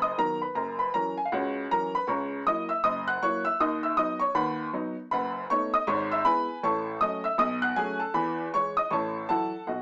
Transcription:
upright piano
Already playing: F#1 F#2
0.02 D#5 D#6
0.18 D#3 F#3 B3 A#4 A#5
0.42 B4 B5
0.55 F#1 F#2 A#4 A#5
0.79 B4 B5
0.94 E3 F#3 C#4 A#4 A#5
1.18 G#5
1.25 F5
1.32 C#2 C#3 F#4 C#5 F#5
1.71 E3 F#3 C#4 A#4 A#5
1.95 B4 B5
2.07 C#2 C#3 C#5 A#5 C#6
2.47 F#3 A#3 E4 D#5 D#6
2.69 E5 E6
2.84 F#1 F#2 D#5 D#6
3.08 F#5 F#6
3.22 F#3 A#3 E4 C#5 C#6
3.45 E5 E6
3.60 D#2 D#3 D#5 D#6
3.83 E5 E6
3.97 F#3 B3 D#4 D#5 D#6
4.20 C#5 C#6
4.35 D#2 D#3 B4 F#5 B5
4.73 F#3 B3 D#4
5.11 F#1 F#2 B4 F#5 B5
5.50 A3 B3 D#4 C#5 C#6
5.74 D#5 D#6
5.87 G#1 G#2 C#5 C#6
6.12 E5 E6
6.25 G#3 B3 E4 B4 G#5 B5
6.63 A1 A2 C#5 A5 C#6
7.01 F#3 A3 C#4 D#5 D#6
7.24 E5 E6
7.38 B1 B2 D#5 D#6
7.62 F#5 F#6
7.76 F#3 A3 C#4 G#4 G#5
7.99 A4 A5
8.14 E2 E3 B4 G#5 B5
8.54 E3 G#3 E4 C#5 C#6
8.77 D#5 D#6
8.91 A1 A2 C#5 A5 C#6
9.29 E3 F#3 E4 A4 F#5 A5
9.67 B1 B2 F#4 D#5 F#5

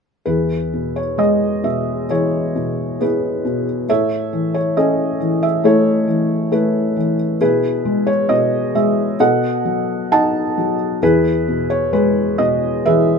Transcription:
felt piano
0.26 E2 E4 G#4 B4
0.73 B2
0.96 C#5
1.18 G#3 D#5
1.64 B2 E5
2.10 E3 E4 G#4 C#5
2.56 B2
3.00 B3 E4 G#4 B4
3.45 B2
3.89 A2 A4 C#5 E5
4.33 E3
4.54 C#5
4.77 C#4 A4 D#5
5.20 E3
5.43 E5
5.64 A3 E4 A4 C#5
6.08 E3
6.52 A3 E4 B4
6.97 E3
7.41 B2 E4 G#4 B4
7.85 G#3
8.07 C#5
8.29 B2 D#5
8.75 G#3 E5
9.20 B2 A4 D#5 F#5
9.65 F#3
10.12 D#4 D#5 F#5 A5
10.58 F#3
11.02 E2 E4 G#4 B4
11.48 B2
11.70 C#5
11.93 G#3 B4
12.38 B2 D#5
12.85 E3 G#4 B4 E5

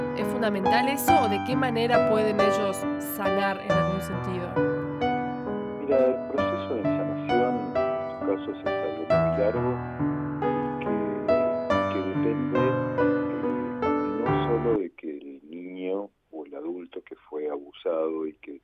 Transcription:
upright piano
Already playing: E2 B2 D3 B3 G#4 A4 B4
0.21 G#3
0.64 B3 G#5
1.07 G2 G5
1.51 D3
1.94 B3 E5
2.39 G4 D5
2.82 D4
3.25 G4 D5
3.70 E2 D5
4.13 B2
4.56 D3 B4
5.01 B3 F#5
5.46 G#3
5.92 B3 E5
6.38 G2 D5
6.84 D3 E5
7.29 B3 F#5
7.75 G4 E5
8.21 D4
8.66 G4 D5
9.10 E2 E5
9.56 B2
9.99 D3
10.42 B3 G#4
10.86 G#3
11.28 B3 E5
11.70 G2 D5
12.15 D3
12.55 B2 C5
12.98 D4 B4
13.43 B3
13.82 D4 A4
14.26 D2 G4
14.71 D3

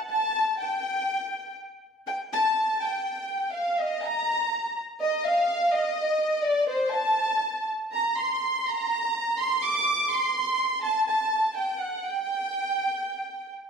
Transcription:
violin section
0.09 A5
0.59 G5
2.07 G5
2.33 A5
2.82 G5
3.53 F5
3.79 D#5
4.02 A#5
5.00 D#5
5.25 F5
5.72 D#5
6.42 D5
6.69 C5
6.92 A5
7.92 A#5
8.18 C6
8.67 A#5
9.38 C6
9.62 D6
10.12 C6
10.82 A5
11.06 A5
11.56 G5
11.78 F#5
12.04 G5

